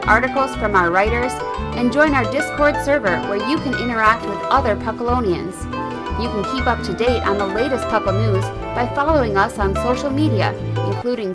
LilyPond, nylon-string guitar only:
\new Staff \with { instrumentName = "Nylon-string guitar" } { \time 6/8 \key e \minor \tempo 4. = 120 b8 <fis' b' dis''>8 <fis' b' dis''>8 fis8 <fis' b' dis''>8 <fis' b' dis''>8 | d8 <d' fis' a'>8 <d' fis' a'>8 a8 <d' fis' a'>8 <d' fis' a'>8 | a8 <e' a' c''>8 <e' a' c''>8 e8 <e' a' c''>8 <e' a' c''>8 | b8 <a' b' dis''>8 <a' b' dis''>8 fis8 <a' b'>8 <a' b' dis''>8 |
e8 <e' g' b'>8 <e' g' b'>8 b,8 <e' g' b'>8 <e' g' b'>8 | e8 <d' e' g'>8 <d' e' g'>8 b,8 <d' e' g'>8 <d' e' g'>8 | dis8 <b dis' a'>8 <b dis' a'>8 dis8 <b dis' a'>8 <b dis' a'>8 | e8 <d' e' g'>8 <d' e' g'>8 b,8 <d' e' g'>8 <d' e' g'>8 |
a8 <g' a' cis''>8 <g' a' cis''>8 e8 <g' a' cis''>8 <g' a' cis''>8 | d8 <d' fis' c''>8 <d' fis' c''>8 a8 <d' fis' c''>8 <d' fis' c''>8 | a8 <g' a' c''>8 <g' a' c''>8 e8 <g' a' c''>8 <g' a' c''>8 | }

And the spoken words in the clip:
articles from our writers, and join our Discord server where you can interact with other Puckalonians. You can keep up to date on the latest Puckle news by following us on social media, including